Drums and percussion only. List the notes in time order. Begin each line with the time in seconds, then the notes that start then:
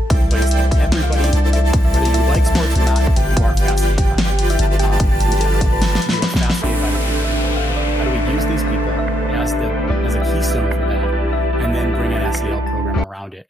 0.10 kick, closed hi-hat
0.31 closed hi-hat
0.42 closed hi-hat
0.51 closed hi-hat
0.71 kick, closed hi-hat
0.92 snare, closed hi-hat
1.12 closed hi-hat
1.24 closed hi-hat
1.33 closed hi-hat
1.53 closed hi-hat
1.73 kick, closed hi-hat
1.94 closed hi-hat
2.05 closed hi-hat
2.14 closed hi-hat
2.35 kick, closed hi-hat
2.55 snare, closed hi-hat
2.75 closed hi-hat
2.87 closed hi-hat
2.96 closed hi-hat
3.07 kick
3.16 closed hi-hat
3.37 kick, closed hi-hat
3.57 closed hi-hat
3.68 closed hi-hat
3.78 closed hi-hat
3.98 kick, closed hi-hat
4.18 snare, closed hi-hat
4.39 closed hi-hat
4.50 closed hi-hat
4.59 closed hi-hat
4.79 closed hi-hat
5.00 kick, closed hi-hat
5.20 closed hi-hat
5.32 closed hi-hat
5.41 closed hi-hat
5.61 kick, closed hi-hat
5.82 snare, closed hi-hat
5.95 snare
6.02 closed hi-hat
6.09 snare
6.13 closed hi-hat
6.22 snare, closed hi-hat
6.34 kick, snare
6.43 closed hi-hat
6.50 snare
7.45 finger snap
9.08 finger snap
10.71 finger snap
12.35 finger snap